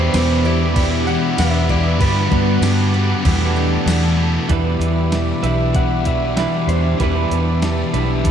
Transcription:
Already playing: E2 B2 E3 B3 D4 E4 G4 B4 C5 E5 B5 D6
0.13 E2 B2 E3 B3 D4 E4 G4, snare, tambourine, crash
0.44 B2 E3 B3 E4 G4 D5
0.74 E2 B2 E3 B3 E4 G4, kick, crash
1.06 B2 E3 B3 D4 E4 G4 F#5
1.36 E2 B2 E3 B3 E4 G4 E5, snare, tambourine, crash
1.68 B2 E3 B3 E4 G4 D5, kick
1.99 G2 D3 G3 B3 D4 F#4 G4 B4 F#5 D6, kick, crash
2.30 G2 D3 G3 B3 D4 G4, kick
2.61 G2 D3 G3 B3 D4 G4, snare, tambourine, crash
2.93 D3 G3 B3 D4 G4
3.23 E2 B2 E3 G3 A3 B3 D4 E4 G4 B4 A5, kick, crash
3.55 B2 E3 B3 D4 E4 G4
3.86 E2 B2 E3 A3 B3 E4 G4, snare, tambourine, crash
4.16 E3 B3 E4 G4
4.20 B2
4.49 E2 B2 E3 G3 B3 D4 E4 G4 B4 E5 B5 D6, kick, closed hi-hat
4.79 E2 B2 E3 B3, closed hi-hat
5.11 E2 B2 E3 G4, snare, closed hi-hat
5.42 B1 B2 E3 G3 D4 E4 B4 E5, closed hi-hat
5.73 E2 B2 E3 F#5, kick, closed hi-hat
6.05 B2 E3 E5, kick, closed hi-hat
6.36 E2 B2 E3 G3 D4 E4 B4, snare, closed hi-hat
6.67 E2 B2 E3 D4 C5, closed hi-hat
6.98 E2 B2 E3 G3 B3 D4 B4 A5, kick, closed hi-hat
7.02 E4 B4
7.29 E2 B2 E3 B3, closed hi-hat
7.61 E2 B2 E3 G4, snare, closed hi-hat
7.93 B1 B2 E3 G3 D4 E4 B4, closed hi-hat
7.97 E3
8.24 E2 B2 E3 B3, kick, closed hi-hat

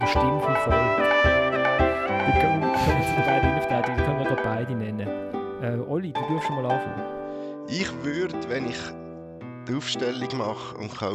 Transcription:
Already playing: D3 B3 D4 G4 G5
0.01 B4 D5 B5, bombo rim
0.15 B3 D4 G4 B4 D5 G5 A5 B5, bombo low
0.28 bombo rim
0.41 D3 B4 D5 E5 G5 B5
0.55 B4 D5 B5, bombo rim
0.69 B3 D4 G4 B4 D5 E5 G5 B5, bombo low
0.97 B3 D4 G4 B4 D5 E5 G5 B5
1.11 B4 D5 B5, bombo rim
1.24 C3 E4 G4 C5 E5 G5, bombo rim, bombo low
1.38 bombo rim
1.52 C4 E4 G4 C5 E5 G5
1.56 D5
1.65 E4 C5 G5, bombo rim
1.79 C4 E4 G4 C5 E5 G5, bombo low
1.92 bombo rim
2.06 G2 E4 C5 E5 G5
2.20 E4 C5 G5, bombo rim
2.33 C4 E4 G4 C5 E5 G5, bombo low
2.60 C4 E4 G4 C5 E5 G5 A5
2.74 E4 C5 G5, bombo rim
2.87 E3 E4 G4 B4 E5 G5 A5, bombo low
3.16 B3 E4 G4 B4 E5 G5
3.28 E4 B4 G5, bombo rim
3.42 B3 E4 G4 B4 E5 G5, bombo low
3.70 B2 E4 B4 E5 G5, bombo rim
3.84 E4 B4 G5, bombo rim
3.97 B3 E4 G4 B4 E5 G5, bombo rim, bombo low
4.24 B3 E4 G4 B4 E5 G5
4.38 E4 B4 G5, bombo rim
4.51 G2
5.06 B3 D4 G4
5.33 B3 D4 G4
6.15 D3 D5 A5
6.23 A5
6.30 A5
6.38 A5
6.45 A5
6.52 A5
6.70 B3 D4 G4 D5 G5
6.97 B3 D4 G4
7.79 E2
8.33 B3 E4 G4
8.59 B3 E4 G4
9.41 B2
9.94 B3 E4 G4
10.21 B3 E4 G4

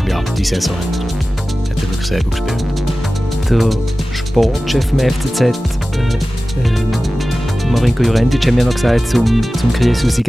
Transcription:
Already playing: F3 A#3 G4
0.00 A#1
0.09 A#3 D4 F4 A4, kick, shaker
0.26 A#1, closed hi-hat, shaker
0.37 kick, shaker
0.54 shaker
0.65 A#1 A#3 D4 F4 A4, snare, closed hi-hat, shaker
0.82 closed hi-hat, shaker
0.92 A#3 D4 F4 A4, shaker
1.09 G1, closed hi-hat, shaker
1.20 G1 A4, kick, closed hi-hat, shaker
1.37 G1, closed hi-hat, shaker
1.48 A#3 D4 F4 A4, shaker
1.65 shaker
1.77 snare, closed hi-hat
1.93 closed hi-hat, shaker
2.04 shaker
2.20 kick, shaker
2.31 A#3 D4 F4 A4, kick, closed hi-hat, shaker
2.48 A#1, closed hi-hat, shaker
2.59 G1, shaker
2.77 shaker
2.87 A#3 D4 F4 A4, snare, closed hi-hat, shaker
3.04 G1, closed hi-hat, shaker
3.15 A#3 D4 F4 A4, shaker
3.31 G1, closed hi-hat, shaker
3.43 kick, closed hi-hat, shaker
3.59 G1, closed hi-hat, shaker
3.70 A#3 D4 F4 A4, shaker
3.88 cross-stick, shaker
3.99 snare, closed hi-hat, shaker
4.16 closed hi-hat, shaker
4.26 shaker
4.43 G1, kick, shaker
4.53 A#3 D4 F4 A4, kick, closed hi-hat, shaker
4.71 closed hi-hat, shaker
4.82 kick, shaker
4.98 closed hi-hat, shaker
5.10 snare, closed hi-hat, shaker
5.26 A#3 D4 F4 A4, closed hi-hat, shaker
5.37 A#3 D4 F4 A4, shaker
5.54 closed hi-hat, shaker
5.65 G1 G4, kick, closed hi-hat, shaker
5.81 G1, closed hi-hat, shaker
5.92 A#3 D4 F4 A4 A#4, shaker
6.11 shaker
6.21 snare, closed hi-hat, shaker
6.37 closed hi-hat, shaker
6.49 shaker
6.65 F4, kick, shaker
6.76 A#3 D4 F4 A4, kick, closed hi-hat, shaker
6.92 A#1, closed hi-hat, shaker
7.04 G1, shaker
7.20 F4, shaker
7.31 A#3 D4 F4 A4, snare, closed hi-hat, shaker
7.48 G1, closed hi-hat, shaker
7.59 A#3 D4 F4 A4, shaker
7.76 G1 D4, closed hi-hat, shaker
7.87 kick, closed hi-hat, shaker
8.04 G1, closed hi-hat, shaker
8.15 A#3 D4 F4 A4, shaker
8.32 F4, shaker
8.43 snare, closed hi-hat, shaker
8.60 closed hi-hat, shaker
8.71 F4, shaker
8.87 A#1, kick, shaker
8.98 A#3 D4 F4 A4, kick, closed hi-hat, shaker
9.15 A#1, closed hi-hat, shaker
9.26 G4, kick, shaker
9.43 G4, shaker
9.53 A#1 A#3 D4 F4 A4, snare, closed hi-hat, shaker
9.69 closed hi-hat, shaker
9.81 A#3 D4 F4 A4 A#4, shaker
9.98 G1, shaker
10.02 shaker
10.04 shaker
10.07 F4, shaker
10.09 G1, kick, closed hi-hat, shaker

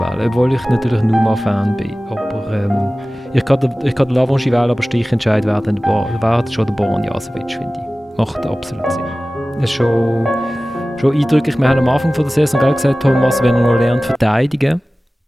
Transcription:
Already playing: F2 A#5
0.21 F3
0.64 C4 G#4 G#5
1.13 A#2 G5
1.67 G3
2.17 C#4 A#4 D#5
2.70 C3 F5
3.26 C4
3.77 C4 F4
4.28 C3
4.80 C4
5.33 C4 E4
5.83 F2 G5
6.36 C3
6.82 C4 F4 F5
7.34 C4 F4
7.86 G#3
8.35 C4 F4 D#5
8.79 D#5
8.84 F2 C#5
9.35 C#3
9.80 A#3 F4 C5
10.26 A#3 F4 C#5
10.75 F3
11.22 A#3 F4
11.65 F2 C5
12.13 G#3
12.55 C4 F4 C#5
13.06 C2 C5
13.15 C#5
13.22 C5
13.30 C#5
13.40 C5
13.48 C#5
13.56 A#3 C5
13.64 C#5
13.70 C5
14.09 C4 G4 E5

